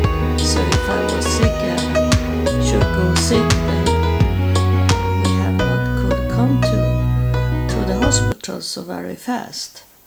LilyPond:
<<
  \new Staff \with { instrumentName = "Five-string banjo" } { \time 4/4 \key b \major \tempo 4 = 86 cis''8 r16 b'16 r16 dis''16 r16 cis''16 dis''8 b'16 r4 r16 | e''8 r16 cis''16 r16 b'16 r16 b'16 r8 cis''8 ais'16 r16 cis''16 r16 | dis''8 r16 cis''8 r16 dis''16 r8. b'8 cis''16 r16 dis''16 r16 | }
  \new Staff \with { instrumentName = "Upright piano" } { \time 4/4 \key b \major r4 b'4 dis''8. dis''8. cis''8 | b'8. gis'8. ais'4. ais'4 | b'8. cis''8. dis''2 b'8 | }
  \new Staff \with { instrumentName = "Steel-string acoustic guitar" } { \time 4/4 \key b \major <dis gis'>16 b16 dis'16 b16 dis'16 gis'16 b16 gis'16 dis16 b16 dis'16 b16 dis'16 gis'16 b16 gis'16 | e16 b16 e'16 b16 e'16 gis'16 b16 gis'16 fis16 cis'16 fis'16 cis'16 fis'16 ais'16 cis'16 ais'16 | b,16 b16 b'16 dis'16 fis16 b'8 b'16 b,16 b16 b'16 dis'16 fis16 b'16 dis'16 b'16 | }
  \new Staff \with { instrumentName = "String section" } { \time 4/4 \key b \major <dis dis' fis' b' ais''>1 | <gis b e'>2 <fis ais cis'>2 | r1 | }
  \new Staff \with { instrumentName = "Upright bass" } { \clef bass \time 4/4 \key b \major dis,4 dis,4 dis,4 dis,8 b,,8 | e,8. e,8. e,8 fis,2 | b,,4 b,,2~ b,,8 gis,,8 | }
  \new DrumStaff \with { instrumentName = "Drums" } \drummode { \time 4/4 bd8 tamb8 <hc bd>8 tamb8 bd8 tamb8 <hc bd>8 tamb8 | bd8 <hc tamb>8 <hc bd>8 tamb8 bd8 tamb8 <hc bd>8 tamb8 | r4 r4 r4 r4 | }
>>